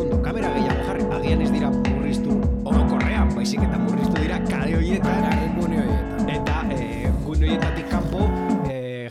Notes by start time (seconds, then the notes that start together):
Already playing: B3 C#4 F#4 A4 B4
0.00 F#1
0.12 kick, mid tom, shaker
0.29 shaker
0.39 C#4 F#4, shaker
0.43 A4
0.57 mid tom, shaker
0.70 finger snap, kick, shaker
0.85 F#1, shaker
0.99 F#1, mid tom, shaker
1.15 shaker
1.25 G#3 B3 E4 F#4, kick, shaker
1.30 B4
1.43 mid tom, shaker
1.57 shaker
1.72 F#1, shaker
1.85 finger snap, kick, mid tom, shaker
2.00 F#1, shaker
2.15 shaker
2.29 F#1, mid tom, shaker
2.43 kick, shaker
2.59 shaker
2.70 C#2 G#3 B3 E4 F#4, mid tom, shaker
2.74 B4
2.88 shaker
3.00 finger snap, kick, shaker
3.16 C#2, finger snap, mid tom, shaker
3.30 shaker
3.45 shaker
3.56 F#1 F#3 A3 B3 D4, kick, mid tom, shaker
3.60 A4
3.74 shaker
3.88 shaker
4.02 F#1, mid tom, shaker
4.16 finger snap, kick, shaker
4.31 F#1, shaker
4.45 mid tom, shaker
4.60 F#1, shaker
4.74 kick, shaker
4.89 mid tom, shaker
5.01 F#3 A3 B3 D4 A4, shaker
5.19 shaker
5.31 finger snap, kick, mid tom, shaker
5.47 F#1, shaker
5.60 F#1, shaker
5.76 mid tom, shaker
5.87 C#4 E4 A4, kick, shaker
6.06 shaker
6.18 mid tom, shaker
6.34 F#1, shaker
6.47 finger snap, kick, shaker
6.62 F#1, mid tom, shaker
6.76 shaker
6.91 F#1, shaker
7.05 kick, mid tom, shaker
7.21 shaker
7.33 C#2, shaker
7.47 C#4 E4, mid tom, shaker
7.51 B4
7.62 finger snap, kick, shaker
7.78 finger snap, shaker
7.91 A1, mid tom, shaker
8.07 shaker
8.18 F#1 F#3 C#4 F#4, kick, shaker
8.22 A4
8.36 shaker
8.49 C#4, mid tom, shaker
8.64 F#1, shaker